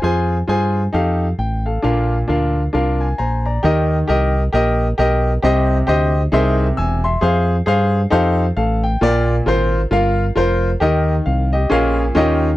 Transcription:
0.02 0.42 F2 medium
0.02 0.35 F4 medium
0.02 0.36 G#4 medium
0.02 0.36 C5 medium
0.02 0.36 G#5 medium
0.48 0.87 G2 medium
0.48 0.81 F4 medium
0.48 0.81 G#4 medium
0.48 0.81 C5 medium
0.48 0.81 G#5 medium
0.93 1.32 F2 medium
0.93 1.26 D#4 medium
0.93 1.26 G4 medium
0.93 1.26 A4 medium
0.93 1.27 F5 medium
1.38 1.77 A1 medium
1.38 1.64 G5 medium
1.66 2.09 A4 medium
1.66 1.83 F5 medium
1.82 2.22 A#1 medium
1.82 2.52 A#2 medium
1.82 2.16 D4 medium
1.82 2.16 F4 medium
1.82 2.16 A#4 medium
1.82 2.17 F5 medium
2.28 2.67 D2 medium
2.28 2.61 D4 medium
2.28 2.61 F4 medium
2.28 2.61 A#4 medium
2.28 2.62 F5 medium
2.73 3.12 C2 medium
2.73 3.06 D4 medium
2.73 3.06 F4 medium
2.73 3.06 A#4 medium
2.73 3.07 F5 medium
3.01 3.17 G#5 medium
3.18 3.58 A#1 medium
3.18 3.45 C5 soft
3.18 3.44 G#5 medium
3.18 3.44 A#5 medium
3.46 3.89 D5 soft
3.46 3.88 A#5 medium
3.63 4.02 D#2 loud
3.63 4.32 D#3 medium
3.63 3.96 G4 medium
3.63 3.96 A#4 medium
3.63 3.97 D#5 loud
4.08 4.47 C2 loud
4.08 4.41 G4 medium
4.08 4.41 A#4 medium
4.08 4.42 D#5 medium
4.53 4.92 A#1 loud
4.53 4.85 G4 medium
4.53 4.86 A#4 medium
4.53 4.86 D#5 loud
4.98 5.37 B1 loud
4.98 5.30 G4 medium
4.98 5.31 A#4 medium
4.98 5.31 D#5 loud
5.42 5.81 C2 loud
5.42 6.11 C3 medium
5.42 5.75 G4 medium
5.42 5.76 C5 medium
5.42 5.76 D#5 loud
5.87 6.26 D2 loud
5.87 6.20 G4 medium
5.87 6.20 C5 medium
5.87 6.21 D#5 loud
6.32 6.71 C2 loud
6.32 7.00 C3 medium
6.32 6.65 D#4 medium
6.32 6.65 G#4 medium
6.32 6.65 A#4 medium
6.32 6.65 C5 medium
6.32 6.66 E5 loud
6.77 7.16 E1 loud
6.77 7.03 G#5 medium
6.77 7.03 E6 medium
7.04 7.47 E5 medium
7.04 7.47 C6 medium
7.21 7.60 F2 loud
7.21 7.54 G#4 medium
7.21 7.55 C5 medium
7.21 7.55 F5 medium
7.66 8.05 G2 loud
7.66 7.99 G#4 medium
7.66 7.99 C5 medium
7.66 8.00 F5 loud
8.10 8.50 F2 loud
8.10 8.44 D#4 medium
8.10 8.44 G4 medium
8.10 8.44 A4 medium
8.10 8.44 C5 medium
8.10 8.45 F5 loud
8.57 8.95 A1 loud
8.57 8.83 A4 medium
8.57 8.82 F5 medium
8.84 9.26 G5 medium
9.01 9.40 A#1 loud
9.01 9.69 A#2 medium
9.01 9.34 F4 medium
9.01 9.34 A#4 medium
9.01 9.35 D5 loud
9.46 9.85 G#1 loud
9.46 9.79 F4 medium
9.46 9.79 A#4 medium
9.46 9.80 C5 loud
9.91 10.29 G1 loud
9.91 10.23 F4 medium
9.91 10.24 A#4 medium
9.91 10.24 F5 loud
10.36 10.75 F1 medium
10.36 10.68 F4 medium
10.36 10.69 A#4 medium
10.36 10.69 C5 loud
10.80 11.19 D#2 loud
10.80 11.49 D#3 medium
10.80 11.13 G4 medium
10.80 11.14 A#4 medium
10.80 11.14 D#5 loud
11.26 11.65 C2 loud
11.26 11.51 F5 medium
11.53 11.96 G4 medium
11.53 11.96 D#5 medium
11.70 12.10 A#1 loud
11.70 12.13 A#2 medium
11.70 12.03 C#4 medium
11.70 12.03 F4 medium
11.70 12.03 G#4 medium
11.70 12.04 A#4 medium
11.70 12.04 F5 loud
12.15 12.54 D#2 loud
12.15 12.57 D#3 medium
12.15 12.48 C#4 medium
12.15 12.48 F4 medium
12.15 12.48 G4 medium
12.15 12.48 A#4 medium
12.15 12.49 D#5 loud

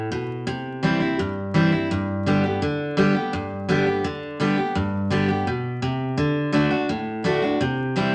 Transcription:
0.12 0.46 B2 medium
0.47 1.15 C3 medium
0.83 1.00 E3 medium
0.83 1.00 G3 medium
0.83 1.01 C4 loud
0.83 0.99 E4 medium
1.00 1.19 C4 soft
1.00 1.18 E4 medium
1.19 1.87 G2 medium
1.54 1.71 E3 medium
1.54 1.72 G3 medium
1.54 1.72 C4 medium
1.54 1.71 E4 loud
1.72 1.90 C4 soft
1.72 1.89 E4 medium
1.91 2.58 G2 medium
2.26 2.43 D3 medium
2.26 2.44 G3 medium
2.26 2.44 B3 medium
2.26 2.43 G4 medium
2.44 2.62 B3 medium
2.44 2.61 G4 medium
2.62 2.96 D3 medium
2.97 3.14 D3 loud
2.97 3.15 G3 medium
2.97 3.15 B3 medium
2.97 3.13 G4 loud
3.15 3.33 B3 soft
3.15 3.32 G4 medium
3.33 4.01 G2 loud
3.69 3.86 D3 medium
3.69 3.86 G3 medium
3.69 3.86 B3 loud
3.69 3.85 G4 loud
3.86 4.04 B3 soft
3.86 4.04 G4 medium
4.04 4.38 D3 medium
4.40 4.57 D3 medium
4.40 4.57 G3 loud
4.40 4.57 B3 medium
4.40 4.56 G4 loud
4.57 4.76 B3 medium
4.57 4.75 G4 medium
4.75 5.43 G2 medium
5.10 5.28 D3 medium
5.10 5.28 G3 loud
5.10 5.29 B3 loud
5.10 5.27 G4 medium
5.28 5.47 B3 soft
5.28 5.46 G4 medium
5.47 5.81 B2 medium
5.82 6.16 C3 medium
6.18 6.51 D3 medium
6.53 6.70 D3 loud
6.53 6.70 A3 medium
6.53 6.71 D4 medium
6.53 6.69 F#4 medium
6.71 6.89 D4 soft
6.71 6.88 F#4 medium
6.89 7.57 A2 medium
7.24 7.42 D3 medium
7.24 7.42 A3 medium
7.24 7.42 D4 loud
7.24 7.41 F#4 medium
7.42 7.60 D4 medium
7.42 7.59 F#4 medium
7.61 8.14 C3 loud
7.96 8.13 E3 medium
7.96 8.13 G3 loud
7.96 8.13 C4 medium
7.96 8.12 E4 loud

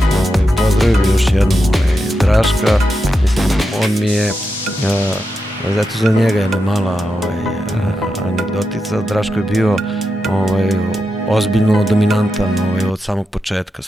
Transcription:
0.00 0.22 G#1 medium
0.00 4.02 G#3 medium
0.00 0.16 G#3 medium
0.00 4.02 B3 medium
0.00 4.02 C#4 medium
0.00 0.16 D#4 medium
0.00 4.05 F#4 loud
0.00 0.16 B4 loud
0.00 shaker soft
0.11 closed hi-hat medium
0.11 open hi-hat medium
0.25 closed hi-hat medium
0.25 shaker medium
0.34 0.46 G#1 loud
0.34 kick loud
0.34 closed hi-hat medium
0.34 shaker medium
0.48 0.92 G#1 loud
0.48 shaker soft
0.57 0.75 G#3 medium
0.57 0.75 D#4 medium
0.57 0.75 B4 medium
0.57 closed hi-hat medium
0.57 open hi-hat loud
0.71 snare soft
0.71 closed hi-hat medium
0.71 shaker medium
0.80 kick loud
0.80 snare loud
0.80 closed hi-hat medium
0.80 shaker medium
0.94 1.39 B1 loud
0.94 1.03 G#3 medium
0.94 1.03 D#4 medium
0.94 1.03 B4 medium
0.94 snare soft
0.94 closed hi-hat medium
0.94 high woodblock medium
0.94 shaker soft
1.04 closed hi-hat medium
1.04 open hi-hat medium
1.18 snare medium
1.18 closed hi-hat medium
1.18 shaker medium
1.27 kick loud
1.27 closed hi-hat medium
1.27 shaker medium
1.41 1.72 G#1 loud
1.41 closed hi-hat medium
1.41 shaker soft
1.50 closed hi-hat medium
1.50 open hi-hat loud
1.64 closed hi-hat medium
1.64 shaker medium
1.74 kick loud
1.74 snare loud
1.74 closed hi-hat medium
1.74 shaker medium
1.87 snare soft
1.87 shaker soft
1.97 closed hi-hat medium
1.97 open hi-hat medium
2.10 snare soft
2.10 closed hi-hat medium
2.10 shaker medium
2.20 2.32 G#1 loud
2.20 kick loud
2.20 closed hi-hat medium
2.20 shaker medium
2.34 2.55 G#1 loud
2.34 closed hi-hat soft
2.34 high woodblock medium
2.34 shaker soft
2.43 2.55 G#3 loud
2.43 2.55 D#4 loud
2.43 2.55 B4 loud
2.43 snare loud
2.43 closed hi-hat medium
2.43 open hi-hat loud
2.57 snare medium
2.57 closed hi-hat medium
2.57 shaker medium
2.67 kick loud
2.67 snare loud
2.67 closed hi-hat medium
2.67 shaker medium
2.80 2.89 G#3 medium
2.80 2.89 D#4 medium
2.80 2.89 B4 loud
2.80 closed hi-hat medium
2.80 closed hi-hat soft
2.80 high woodblock medium
2.80 shaker soft
2.90 closed hi-hat medium
2.90 open hi-hat medium
3.04 3.12 F#1 loud
3.04 closed hi-hat medium
3.04 shaker medium
3.13 kick loud
3.13 snare loud
3.13 closed hi-hat medium
3.13 shaker medium
3.27 snare loud
3.27 closed hi-hat medium
3.27 shaker soft
3.36 3.60 G#1 medium
3.36 snare loud
3.36 closed hi-hat medium
3.36 open hi-hat loud
3.50 snare soft
3.50 snare loud
3.50 closed hi-hat medium
3.50 shaker medium
3.60 snare loud
3.60 open hi-hat medium
3.60 shaker medium
3.73 closed hi-hat soft
3.73 shaker soft
3.83 clap medium
3.83 closed hi-hat medium
3.83 open hi-hat medium
3.96 closed hi-hat medium
3.96 shaker medium
4.06 12.90 G#3 medium
4.06 12.90 B3 medium
4.06 12.90 D#4 medium
4.06 11.49 B4 medium
4.06 downlifter medium
4.29 4.47 G#3 medium
4.29 4.47 D#4 medium
4.29 4.47 B4 medium
4.43 12.90 G#4 medium
4.43 closed hi-hat medium
4.66 4.75 G#3 medium
4.66 4.75 D#4 medium
4.66 4.75 B4 medium
4.66 closed hi-hat soft
4.66 high woodblock medium
4.72 12.90 D#5 medium
4.90 closed hi-hat medium
5.13 closed hi-hat soft
5.36 closed hi-hat medium
5.42 12.90 G#5 medium
5.83 closed hi-hat medium
6.06 high woodblock medium
6.16 6.27 G#3 medium
6.16 6.27 D#4 medium
6.16 6.27 B4 loud
6.29 closed hi-hat medium
6.52 6.61 G#3 medium
6.52 6.61 D#4 medium
6.52 6.61 B4 loud
6.52 closed hi-hat soft
6.52 high woodblock medium
6.76 closed hi-hat medium
6.99 closed hi-hat medium
7.22 7.37 G#3 medium
7.22 7.37 D#4 medium
7.22 7.37 B4 medium
7.22 closed hi-hat medium
7.45 7.60 G#3 medium
7.45 7.60 D#4 medium
7.45 7.60 B4 medium
7.69 closed hi-hat medium
8.02 8.19 G#3 medium
8.02 8.19 D#4 medium
8.02 8.19 B4 medium
8.15 closed hi-hat medium
8.38 8.47 G#3 medium
8.38 8.47 D#4 medium
8.38 8.47 B4 medium
8.38 closed hi-hat soft
8.38 high woodblock medium
8.62 closed hi-hat medium
8.85 closed hi-hat soft
9.08 closed hi-hat medium
9.55 closed hi-hat medium
9.78 closed hi-hat soft
9.78 high woodblock medium
10.01 closed hi-hat medium
10.24 10.33 G#3 medium
10.24 10.33 D#4 medium
10.24 10.33 B4 loud
10.24 closed hi-hat soft
10.24 high woodblock medium
10.48 closed hi-hat medium
10.71 closed hi-hat soft
10.94 closed hi-hat medium
11.41 closed hi-hat medium
11.50 12.90 D#5 medium
11.74 11.91 G#3 medium
11.74 11.91 D#4 medium
11.74 11.91 B4 medium
11.87 closed hi-hat medium
12.10 12.19 G#3 medium
12.10 12.19 D#4 medium
12.10 12.19 B4 medium
12.10 closed hi-hat soft
12.10 high woodblock medium
12.34 closed hi-hat medium
12.57 closed hi-hat soft
12.80 closed hi-hat medium

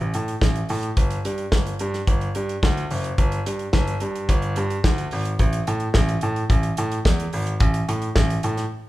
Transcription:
0.00 0.10 A1 medium
0.00 closed hi-hat soft
0.14 0.33 A2 medium
0.14 closed hi-hat medium
0.28 closed hi-hat soft
0.41 0.60 A1 medium
0.41 kick medium
0.41 snare loud
0.55 closed hi-hat soft
0.69 0.89 A2 medium
0.69 open hi-hat medium
0.83 closed hi-hat soft
0.97 1.16 G1 medium
0.97 kick loud
0.97 closed hi-hat medium
1.10 closed hi-hat medium
1.25 1.44 G2 medium
1.25 closed hi-hat medium
1.38 closed hi-hat soft
1.52 1.71 G1 medium
1.52 kick medium
1.52 snare loud
1.67 closed hi-hat soft
1.79 1.99 G2 medium
1.79 closed hi-hat medium
1.94 snare soft
1.94 closed hi-hat soft
2.07 2.26 G1 medium
2.07 kick loud
2.07 closed hi-hat medium
2.21 closed hi-hat soft
2.35 2.54 G2 medium
2.35 closed hi-hat medium
2.49 closed hi-hat soft
2.63 2.82 D2 medium
2.63 kick loud
2.63 snare medium
2.77 closed hi-hat soft
2.91 3.10 F#1 medium
2.91 open hi-hat medium
3.04 closed hi-hat soft
3.18 3.37 G1 loud
3.18 kick loud
3.18 closed hi-hat medium
3.32 closed hi-hat medium
3.46 3.65 G2 medium
3.46 closed hi-hat medium
3.59 closed hi-hat soft
3.73 3.93 G1 loud
3.73 kick loud
3.73 snare loud
3.87 closed hi-hat soft
4.00 4.29 G2 medium
4.00 closed hi-hat medium
4.15 closed hi-hat soft
4.29 4.57 G1 loud
4.29 kick loud
4.29 closed hi-hat medium
4.42 closed hi-hat soft
4.56 4.76 G2 loud
4.56 closed hi-hat medium
4.70 closed hi-hat soft
4.84 5.03 D2 medium
4.84 kick loud
4.84 snare loud
4.98 closed hi-hat soft
5.11 5.31 G#1 medium
5.11 open hi-hat medium
5.25 closed hi-hat medium
5.39 5.59 A1 loud
5.39 kick loud
5.39 closed hi-hat medium
5.53 closed hi-hat medium
5.67 5.86 A2 medium
5.67 closed hi-hat medium
5.80 closed hi-hat soft
5.94 6.14 A1 loud
5.94 kick loud
5.94 snare loud
6.08 closed hi-hat soft
6.21 6.42 A2 medium
6.21 closed hi-hat medium
6.36 closed hi-hat soft
6.50 6.69 A1 medium
6.50 kick loud
6.50 closed hi-hat medium
6.63 closed hi-hat soft
6.77 6.97 A2 loud
6.77 closed hi-hat medium
6.92 closed hi-hat medium
7.05 7.24 E2 medium
7.05 kick loud
7.05 snare loud
7.20 closed hi-hat soft
7.33 7.52 G#1 medium
7.33 open hi-hat medium
7.47 closed hi-hat medium
7.60 7.80 A1 medium
7.60 kick loud
7.60 closed hi-hat medium
7.74 closed hi-hat medium
7.88 8.07 A2 medium
7.88 closed hi-hat medium
8.02 closed hi-hat soft
8.16 8.35 A1 loud
8.16 kick loud
8.16 snare loud
8.30 closed hi-hat soft
8.43 8.63 A2 medium
8.43 closed hi-hat medium
8.57 snare soft
8.57 closed hi-hat soft

